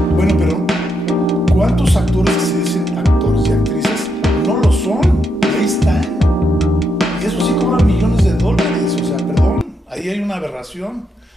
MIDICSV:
0, 0, Header, 1, 5, 480
1, 0, Start_track
1, 0, Key_signature, -3, "major"
1, 0, Tempo, 789474
1, 1858, Time_signature, 4, 2, 24, 8
1, 5844, End_track
2, 0, Start_track
2, 0, Title_t, "Tine electric piano"
2, 0, Program_c, 0, 4
2, 0, Note_on_c, 0, 53, 99
2, 0, Note_on_c, 0, 58, 90
2, 0, Note_on_c, 0, 62, 90
2, 0, Note_on_c, 0, 63, 89
2, 0, Note_on_c, 0, 67, 104
2, 70, Control_c, 0, 64, 127
2, 626, Note_off_c, 0, 53, 0
2, 628, Note_off_c, 0, 58, 0
2, 631, Note_off_c, 0, 62, 0
2, 633, Note_off_c, 0, 63, 0
2, 635, Note_off_c, 0, 67, 0
2, 649, Note_on_c, 0, 53, 88
2, 654, Note_on_c, 0, 58, 84
2, 657, Note_on_c, 0, 62, 82
2, 663, Note_on_c, 0, 63, 79
2, 667, Note_on_c, 0, 67, 102
2, 1346, Note_off_c, 0, 53, 0
2, 1348, Note_off_c, 0, 58, 0
2, 1350, Note_off_c, 0, 62, 0
2, 1353, Note_off_c, 0, 63, 0
2, 1355, Note_off_c, 0, 67, 0
2, 1374, Note_on_c, 0, 53, 75
2, 1376, Note_on_c, 0, 58, 70
2, 1379, Note_on_c, 0, 62, 69
2, 1381, Note_on_c, 0, 63, 69
2, 1383, Note_on_c, 0, 67, 87
2, 1829, Note_off_c, 0, 53, 0
2, 1830, Note_off_c, 0, 58, 0
2, 1831, Note_off_c, 0, 62, 0
2, 1832, Note_off_c, 0, 63, 0
2, 1833, Note_off_c, 0, 67, 0
2, 1850, Note_on_c, 0, 56, 95
2, 1853, Note_on_c, 0, 58, 93
2, 1858, Note_on_c, 0, 60, 89
2, 1863, Note_on_c, 0, 63, 89
2, 1866, Control_c, 0, 64, 0
2, 1868, Note_on_c, 0, 67, 108
2, 1987, Control_c, 0, 64, 127
2, 2547, Note_off_c, 0, 56, 0
2, 2548, Note_off_c, 0, 58, 0
2, 2551, Note_off_c, 0, 60, 0
2, 2553, Note_off_c, 0, 63, 0
2, 2556, Note_off_c, 0, 67, 0
2, 2568, Note_on_c, 0, 56, 90
2, 2572, Note_on_c, 0, 58, 83
2, 2576, Note_on_c, 0, 60, 80
2, 2581, Note_on_c, 0, 63, 82
2, 2586, Note_on_c, 0, 67, 104
2, 3266, Note_off_c, 0, 56, 0
2, 3268, Note_off_c, 0, 58, 0
2, 3270, Note_off_c, 0, 60, 0
2, 3272, Note_off_c, 0, 63, 0
2, 3275, Note_off_c, 0, 67, 0
2, 3293, Note_on_c, 0, 56, 79
2, 3295, Note_on_c, 0, 58, 73
2, 3298, Note_on_c, 0, 60, 72
2, 3299, Note_on_c, 0, 63, 72
2, 3302, Note_on_c, 0, 67, 89
2, 3748, Note_off_c, 0, 56, 0
2, 3749, Note_off_c, 0, 58, 0
2, 3750, Note_off_c, 0, 60, 0
2, 3751, Note_off_c, 0, 63, 0
2, 3753, Note_off_c, 0, 67, 0
2, 3769, Note_on_c, 0, 53, 97
2, 3772, Note_on_c, 0, 58, 91
2, 3777, Note_on_c, 0, 62, 91
2, 3782, Note_on_c, 0, 63, 89
2, 3785, Control_c, 0, 64, 0
2, 3787, Note_on_c, 0, 67, 106
2, 3898, Control_c, 0, 64, 127
2, 4466, Note_off_c, 0, 53, 0
2, 4468, Note_off_c, 0, 58, 0
2, 4470, Note_off_c, 0, 62, 0
2, 4473, Note_off_c, 0, 63, 0
2, 4475, Note_off_c, 0, 67, 0
2, 4487, Note_on_c, 0, 53, 90
2, 4491, Note_on_c, 0, 58, 83
2, 4496, Note_on_c, 0, 62, 86
2, 4501, Note_on_c, 0, 63, 80
2, 4505, Note_on_c, 0, 67, 101
2, 5185, Note_off_c, 0, 53, 0
2, 5187, Note_off_c, 0, 58, 0
2, 5190, Note_off_c, 0, 62, 0
2, 5192, Note_off_c, 0, 63, 0
2, 5194, Note_off_c, 0, 67, 0
2, 5213, Note_on_c, 0, 53, 79
2, 5215, Note_on_c, 0, 58, 69
2, 5217, Note_on_c, 0, 62, 72
2, 5220, Note_on_c, 0, 63, 72
2, 5222, Note_on_c, 0, 67, 83
2, 5668, Note_off_c, 0, 53, 0
2, 5669, Note_off_c, 0, 58, 0
2, 5670, Note_off_c, 0, 62, 0
2, 5672, Note_off_c, 0, 63, 0
2, 5673, Note_off_c, 0, 67, 0
2, 5687, Note_on_c, 0, 56, 92
2, 5692, Note_on_c, 0, 58, 88
2, 5696, Note_on_c, 0, 60, 88
2, 5701, Note_on_c, 0, 63, 92
2, 5705, Note_on_c, 0, 67, 104
2, 5706, Control_c, 0, 64, 0
2, 5830, Control_c, 0, 64, 127
2, 5844, Note_off_c, 0, 56, 0
2, 5844, Note_off_c, 0, 58, 0
2, 5844, Note_off_c, 0, 60, 0
2, 5844, Note_off_c, 0, 63, 0
2, 5844, Note_off_c, 0, 67, 0
2, 5844, End_track
3, 0, Start_track
3, 0, Title_t, "Fingered electric bass"
3, 0, Program_c, 1, 33
3, 63, Note_on_c, 1, 39, 98
3, 161, Note_off_c, 1, 39, 0
3, 178, Note_on_c, 1, 39, 89
3, 284, Note_off_c, 1, 39, 0
3, 898, Note_on_c, 1, 34, 83
3, 1233, Note_off_c, 1, 34, 0
3, 1264, Note_on_c, 1, 34, 90
3, 1361, Note_off_c, 1, 34, 0
3, 1983, Note_on_c, 1, 32, 97
3, 2080, Note_off_c, 1, 32, 0
3, 2097, Note_on_c, 1, 32, 89
3, 2204, Note_off_c, 1, 32, 0
3, 3058, Note_on_c, 1, 39, 95
3, 3165, Note_off_c, 1, 39, 0
3, 3538, Note_on_c, 1, 39, 100
3, 3644, Note_off_c, 1, 39, 0
3, 3902, Note_on_c, 1, 39, 96
3, 4000, Note_off_c, 1, 39, 0
3, 4016, Note_on_c, 1, 39, 87
3, 4123, Note_off_c, 1, 39, 0
3, 4737, Note_on_c, 1, 34, 81
3, 5073, Note_off_c, 1, 34, 0
3, 5103, Note_on_c, 1, 34, 89
3, 5200, Note_off_c, 1, 34, 0
3, 5822, Note_on_c, 1, 32, 95
3, 5844, Note_off_c, 1, 32, 0
3, 5844, End_track
4, 0, Start_track
4, 0, Title_t, "Muted fingered electric bass strokes"
4, 1858, Note_on_c, 9, 29, 42
4, 1919, Note_off_c, 9, 29, 0
4, 3778, Note_on_c, 9, 29, 43
4, 3838, Note_off_c, 9, 29, 0
4, 5697, Note_on_c, 9, 29, 43
4, 5758, Note_off_c, 9, 29, 0
4, 5844, End_track
5, 0, Start_track
5, 0, Title_t, "Drums"
5, 179, Note_on_c, 9, 42, 77
5, 240, Note_off_c, 9, 42, 0
5, 305, Note_on_c, 9, 42, 49
5, 366, Note_off_c, 9, 42, 0
5, 419, Note_on_c, 9, 38, 118
5, 419, Note_on_c, 9, 42, 80
5, 480, Note_off_c, 9, 38, 0
5, 480, Note_off_c, 9, 42, 0
5, 545, Note_on_c, 9, 42, 37
5, 606, Note_off_c, 9, 42, 0
5, 659, Note_on_c, 9, 42, 87
5, 719, Note_off_c, 9, 42, 0
5, 785, Note_on_c, 9, 42, 53
5, 845, Note_off_c, 9, 42, 0
5, 899, Note_on_c, 9, 36, 109
5, 899, Note_on_c, 9, 42, 80
5, 959, Note_off_c, 9, 36, 0
5, 960, Note_off_c, 9, 42, 0
5, 1025, Note_on_c, 9, 42, 38
5, 1086, Note_off_c, 9, 42, 0
5, 1138, Note_on_c, 9, 42, 79
5, 1139, Note_on_c, 9, 36, 100
5, 1199, Note_off_c, 9, 42, 0
5, 1200, Note_off_c, 9, 36, 0
5, 1263, Note_on_c, 9, 42, 52
5, 1324, Note_off_c, 9, 42, 0
5, 1378, Note_on_c, 9, 38, 118
5, 1378, Note_on_c, 9, 42, 83
5, 1439, Note_off_c, 9, 38, 0
5, 1439, Note_off_c, 9, 42, 0
5, 1619, Note_on_c, 9, 42, 84
5, 1680, Note_off_c, 9, 42, 0
5, 1745, Note_on_c, 9, 42, 58
5, 1806, Note_off_c, 9, 42, 0
5, 1858, Note_on_c, 9, 36, 113
5, 1858, Note_on_c, 9, 42, 76
5, 1919, Note_off_c, 9, 36, 0
5, 1919, Note_off_c, 9, 42, 0
5, 2099, Note_on_c, 9, 42, 76
5, 2160, Note_off_c, 9, 42, 0
5, 2226, Note_on_c, 9, 42, 52
5, 2286, Note_off_c, 9, 42, 0
5, 2339, Note_on_c, 9, 38, 118
5, 2339, Note_on_c, 9, 42, 82
5, 2400, Note_off_c, 9, 38, 0
5, 2400, Note_off_c, 9, 42, 0
5, 2466, Note_on_c, 9, 42, 34
5, 2527, Note_off_c, 9, 42, 0
5, 2578, Note_on_c, 9, 36, 62
5, 2580, Note_on_c, 9, 38, 66
5, 2580, Note_on_c, 9, 42, 85
5, 2639, Note_off_c, 9, 36, 0
5, 2641, Note_off_c, 9, 38, 0
5, 2641, Note_off_c, 9, 42, 0
5, 2705, Note_on_c, 9, 42, 51
5, 2766, Note_off_c, 9, 42, 0
5, 2818, Note_on_c, 9, 36, 124
5, 2820, Note_on_c, 9, 42, 81
5, 2879, Note_off_c, 9, 36, 0
5, 2880, Note_off_c, 9, 42, 0
5, 2945, Note_on_c, 9, 42, 37
5, 3006, Note_off_c, 9, 42, 0
5, 3058, Note_on_c, 9, 36, 105
5, 3060, Note_on_c, 9, 42, 82
5, 3119, Note_off_c, 9, 36, 0
5, 3121, Note_off_c, 9, 42, 0
5, 3186, Note_on_c, 9, 42, 49
5, 3247, Note_off_c, 9, 42, 0
5, 3300, Note_on_c, 9, 38, 127
5, 3300, Note_on_c, 9, 42, 88
5, 3360, Note_off_c, 9, 38, 0
5, 3360, Note_off_c, 9, 42, 0
5, 3425, Note_on_c, 9, 42, 36
5, 3486, Note_off_c, 9, 42, 0
5, 3538, Note_on_c, 9, 36, 63
5, 3539, Note_on_c, 9, 42, 84
5, 3599, Note_off_c, 9, 36, 0
5, 3600, Note_off_c, 9, 42, 0
5, 3666, Note_on_c, 9, 42, 58
5, 3726, Note_off_c, 9, 42, 0
5, 3778, Note_on_c, 9, 36, 114
5, 3779, Note_on_c, 9, 42, 79
5, 3839, Note_off_c, 9, 36, 0
5, 3840, Note_off_c, 9, 42, 0
5, 4019, Note_on_c, 9, 42, 77
5, 4080, Note_off_c, 9, 42, 0
5, 4146, Note_on_c, 9, 42, 50
5, 4206, Note_off_c, 9, 42, 0
5, 4260, Note_on_c, 9, 38, 113
5, 4260, Note_on_c, 9, 42, 74
5, 4321, Note_off_c, 9, 38, 0
5, 4321, Note_off_c, 9, 42, 0
5, 4385, Note_on_c, 9, 42, 36
5, 4446, Note_off_c, 9, 42, 0
5, 4500, Note_on_c, 9, 42, 84
5, 4561, Note_off_c, 9, 42, 0
5, 4625, Note_on_c, 9, 42, 51
5, 4686, Note_off_c, 9, 42, 0
5, 4738, Note_on_c, 9, 36, 125
5, 4739, Note_on_c, 9, 42, 76
5, 4798, Note_off_c, 9, 36, 0
5, 4800, Note_off_c, 9, 42, 0
5, 4866, Note_on_c, 9, 42, 36
5, 4926, Note_off_c, 9, 42, 0
5, 4978, Note_on_c, 9, 36, 98
5, 4980, Note_on_c, 9, 42, 78
5, 5038, Note_off_c, 9, 36, 0
5, 5041, Note_off_c, 9, 42, 0
5, 5105, Note_on_c, 9, 42, 52
5, 5166, Note_off_c, 9, 42, 0
5, 5220, Note_on_c, 9, 38, 124
5, 5220, Note_on_c, 9, 42, 81
5, 5281, Note_off_c, 9, 38, 0
5, 5281, Note_off_c, 9, 42, 0
5, 5459, Note_on_c, 9, 42, 85
5, 5520, Note_off_c, 9, 42, 0
5, 5585, Note_on_c, 9, 42, 53
5, 5646, Note_off_c, 9, 42, 0
5, 5698, Note_on_c, 9, 36, 113
5, 5699, Note_on_c, 9, 42, 73
5, 5759, Note_off_c, 9, 36, 0
5, 5760, Note_off_c, 9, 42, 0
5, 5844, End_track
0, 0, End_of_file